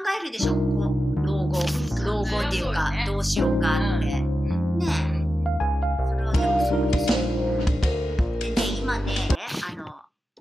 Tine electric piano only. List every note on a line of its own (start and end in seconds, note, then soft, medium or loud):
0.39 3.33 G3 medium
0.39 3.34 D4 medium
0.39 3.34 D#4 medium
0.43 3.35 F4 medium
0.43 3.35 A#4 medium
3.36 5.93 G#3 medium
3.36 5.93 C#4 medium
3.36 5.94 D#4 medium
3.41 5.95 F4 medium
3.41 5.95 C5 medium
5.46 5.60 F5 medium
5.60 5.81 G#5 medium
5.83 6.18 F5 medium
6.33 6.63 G3 medium
6.33 6.63 D4 medium
6.33 6.64 D#4 medium
6.33 6.64 F4 medium
6.33 6.64 A#4 medium
6.70 7.80 G3 medium
6.70 7.81 D4 medium
6.70 7.81 D#4 medium
6.70 7.81 F4 medium
6.70 7.82 A#4 medium
9.29 9.35 G#3 medium
9.29 9.35 C#4 medium
9.29 9.35 D#4 medium
9.29 9.35 F4 medium
9.29 9.35 C5 medium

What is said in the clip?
えるでしょ。こう老後、老後っていうか、ねどうしようかって。ねえ。うんうんそれはでもそうですよね。でね、今ね、あの、